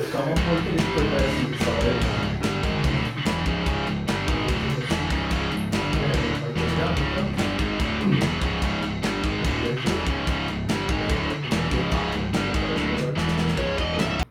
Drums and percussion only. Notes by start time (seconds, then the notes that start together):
0.36 kick, crash
0.57 crash
0.78 snare, crash
0.98 kick, crash
1.19 kick, crash
1.39 crash
1.60 snare, crash
1.81 kick, snare, crash
2.02 kick, crash
2.22 crash
2.43 snare, crash
2.63 kick, crash
2.84 kick, crash
3.05 crash
3.25 snare, crash
3.46 kick, crash
3.66 kick, crash
3.87 crash
4.08 snare, crash
4.28 kick, crash
4.48 kick, crash
4.70 crash
4.90 snare, crash
5.10 kick, snare, crash
5.31 kick, crash
5.51 crash
5.72 snare, crash
5.93 kick, crash
6.13 kick, crash
6.35 crash
6.57 snare
6.67 snare
6.76 mid tom
6.87 floor tom
6.97 kick, crash
7.18 crash
7.38 snare, crash
7.59 kick, crash
7.80 kick, crash
8.01 crash
8.21 snare, crash
8.42 kick, crash
8.62 kick, crash
8.82 crash
9.03 snare, crash
9.23 kick, crash
9.45 kick, crash
9.65 crash
9.86 snare, crash
10.07 kick, crash
10.27 kick, crash
10.48 crash
10.69 snare, crash
10.89 kick, crash
11.10 kick, crash
11.30 crash
11.51 snare, crash
11.71 kick, snare, crash
11.91 kick, crash
12.12 crash
12.33 snare, crash
12.54 kick, crash
12.76 snare
12.97 snare
13.18 snare
13.28 snare
13.38 snare
13.48 snare
13.57 kick, ride
13.78 kick, ride
13.99 snare, ride
14.20 kick, ride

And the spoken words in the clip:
ficar uma porcaria de cortar esse, essa live. Ai, que vai ser difícil. Mas voltando ao assunto, né, meu pai viajava e tal. Daí ele viajou. Daí eu tava cuidando do Rafa, né? Porque o cara era menor, que cuidar dele também.